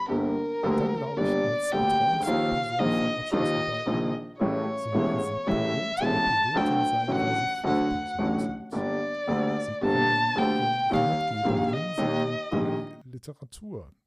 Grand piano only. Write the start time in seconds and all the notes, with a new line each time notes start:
0.08 G1 G2 D3 G3 A#3 G4
0.63 D2 D3 G3 A#3 G4
1.17 G1 G2 D3 G3 A#3 G4
1.73 D2 D3 G3 A#3 G4
2.08 C2
2.13 C#2
2.20 D2
2.27 D#2 D#3 F3 A#3 F4
2.80 A#1 A#2 D#3 F3 A#3 F4
3.32 D#2 D#3 F3 A#3 F4
3.86 A#1 A#2 D#3 F3 A#3 F4
4.40 A1 A2 C#3 G3 A3 E4
4.94 E1 E2 C#3 G3 A3 E4
5.47 A1 A2 C#3 G3 A3 E4
6.00 E1 E2 C#3 G3 A3 E4
6.56 D2 D3 F#3 A3 F#4
7.07 A1 A2 D3 F#3 A3 F#4
7.64 D2 D3 F#3 A3 F#4
8.19 A1 A2 D3 F#3 A3 F#4
8.73 G1 G2 D3 G3 A#3 G4
9.27 D2 D3 G3 A#3 G4
9.82 G1 G2 D3 G3 A#3 G4
10.35 D2 D3 G3 A#3 G4
10.91 D#2 D#3 G3 A#3 G4
11.45 A#1 A#2 D#3 G3 A#3 G4
11.98 D#2 D#3 G3 A#3 G4
12.52 A#1 A#2 D#3 G3 A#3 G4